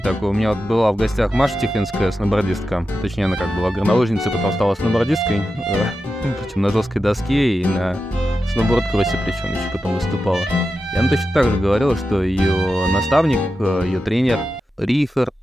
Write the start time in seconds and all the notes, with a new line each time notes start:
0.03 C2 C3 G3 B3 E4 G4
0.34 B3 E4 G4
0.51 F1 F3 G#3 C4 G4
0.98 G1 F3 G#3 C4 G4
1.32 E5
1.46 G#1 F3 G#3 C4 G4 F5
1.93 G1 F3 G#3 C4 G4
2.24 G#3 C4 G4
2.41 F#1 C3 F#3 A3 D4 F#4
2.88 A1 C3 F#3 A3 D4 F#4
3.23 G5
3.37 C2 C3 F#3 A3 D4 F#4 A5
3.84 A2 C3 F#3 A3 D4 F#4
4.14 A3 D4 F#4 F#5, muted upright bass stroke
4.30 G2 D3 F3 B3 D4 G4 F5
4.62 A4, muted upright bass stroke
4.79 F2 D3 F3 B3 D4 G4 D5
5.12 F5
5.25 E2 D3 F3 B3 D4 G4 E5
5.58 F5
5.73 D2 D3 F3 B3 D4 G4 D5
6.04 B3 D4 G4 C5
6.21 C2 C3 G3 B3 E4 G4
6.52 muted upright bass stroke
6.68 B1 C3 G3 B3 E4 G4
7.16 A1 C3 G3 B3 E4 G4
7.47 muted upright bass stroke
7.63 G1 C3 G3 B3 E4 G4
7.94 B3 E4 G4
8.11 F1 F3 C4 F4 G#4 C5
8.44 D5
8.58 G1 F3 C4 F4 G#4 E5
8.91 F5
9.06 G#1 F3 C4 F4 G#4 E5
9.54 C2 F3 C4 F4 G#4
9.84 C4 F4 G#4 C5, muted upright bass stroke
10.00 G2 D3 F3 B3 D4 G4 B4
10.32 D5
10.48 E2 D3 F3 B3 D4 G4 E5
10.79 G5
10.95 F2 D3 F3 B3 D4 G4
11.42 D2 D3 F3 B3 D4 G4
11.72 B3 D4 G4
11.89 C2 C3 G3 B3 E4 G4
12.37 E2 C3 G3 B3 E4 G4 G5
12.69 A#5, muted upright bass stroke
12.85 D#2 D#3 A#3 C#4 G4 A#4
13.33 G2 D#3 A#3 C#4 G4 A#4
13.65 C#4 G4 A#4
13.80 G#2 D#3 G3 C4 D#4 G#4
14.28 C#2 D#3 G3 C4 D#4 G#4 F5